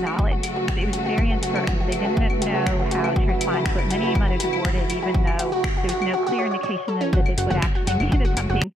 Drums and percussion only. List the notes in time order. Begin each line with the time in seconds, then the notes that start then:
0.07 claves
0.19 kick
0.43 closed hi-hat, claves
0.56 mid tom
0.68 finger snap, kick
0.81 claves
0.93 closed hi-hat
1.18 kick, claves
1.31 mid tom
1.43 closed hi-hat
1.56 claves
1.67 finger snap, kick
1.92 closed hi-hat, claves
2.05 mid tom
2.17 kick
2.30 claves
2.42 closed hi-hat
2.67 finger snap, kick, claves
2.79 mid tom
2.91 closed hi-hat
3.04 claves
3.16 kick
3.41 closed hi-hat, claves
3.54 mid tom
3.66 finger snap, kick
3.79 claves
3.91 closed hi-hat
4.15 kick, claves
4.28 mid tom
4.40 closed hi-hat
4.53 claves
4.65 finger snap, kick
4.90 closed hi-hat, claves
5.02 mid tom
5.14 kick
5.27 claves
5.39 closed hi-hat
5.64 finger snap, kick, claves
5.77 mid tom
5.89 closed hi-hat
6.02 claves
7.13 kick
7.26 claves
7.38 closed hi-hat
7.51 mid tom
7.62 finger snap, kick, claves
7.87 closed hi-hat
8.00 claves
8.12 kick
8.37 closed hi-hat, claves